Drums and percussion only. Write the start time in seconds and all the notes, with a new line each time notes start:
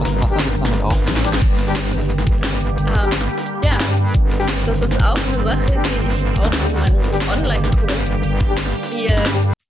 0.05 snare, closed hi-hat
0.22 kick, closed hi-hat
0.39 snare, closed hi-hat
0.48 snare
0.56 open hi-hat
0.65 snare
0.73 snare, closed hi-hat
0.90 kick, snare, closed hi-hat
1.07 snare, closed hi-hat
1.16 snare, closed hi-hat
1.25 snare, closed hi-hat
1.33 snare
1.42 kick, closed hi-hat, crash
1.59 snare, closed hi-hat
1.67 snare
1.76 snare, closed hi-hat
1.93 closed hi-hat
2.01 snare
2.10 closed hi-hat
2.18 snare
2.27 kick, closed hi-hat
2.35 closed hi-hat
2.44 snare, closed hi-hat
2.61 closed hi-hat
2.69 closed hi-hat
2.78 closed hi-hat
2.95 kick, closed hi-hat
3.12 snare, closed hi-hat
3.21 snare
3.29 closed hi-hat, open hi-hat
3.38 snare
3.46 closed hi-hat
3.63 kick, closed hi-hat
3.72 snare, closed hi-hat
3.80 snare, closed hi-hat
3.97 closed hi-hat
4.14 kick, closed hi-hat
4.31 snare, closed hi-hat
4.40 snare
4.48 snare, closed hi-hat
4.65 closed hi-hat
4.74 snare
4.82 closed hi-hat
4.91 snare
5.00 kick, closed hi-hat
5.08 closed hi-hat
5.17 snare, closed hi-hat
5.34 closed hi-hat
5.42 closed hi-hat
5.51 closed hi-hat
5.68 kick, closed hi-hat
5.85 snare, closed hi-hat
5.93 snare
6.02 closed hi-hat, open hi-hat
6.10 snare
6.19 closed hi-hat
6.36 kick, closed hi-hat
6.44 snare, closed hi-hat
6.53 snare, closed hi-hat
6.70 closed hi-hat
6.87 kick, closed hi-hat
7.04 snare, closed hi-hat
7.13 snare
7.21 snare, closed hi-hat
7.38 closed hi-hat
7.47 snare
7.55 closed hi-hat
7.64 snare
7.72 kick, closed hi-hat
7.81 closed hi-hat
7.89 snare, closed hi-hat
8.06 closed hi-hat
8.15 closed hi-hat
8.23 closed hi-hat
8.40 kick, closed hi-hat
8.57 snare, closed hi-hat
8.66 snare
8.75 closed hi-hat, open hi-hat
8.83 snare
8.92 closed hi-hat
9.09 kick, closed hi-hat
9.17 snare, closed hi-hat
9.26 snare, closed hi-hat
9.43 closed hi-hat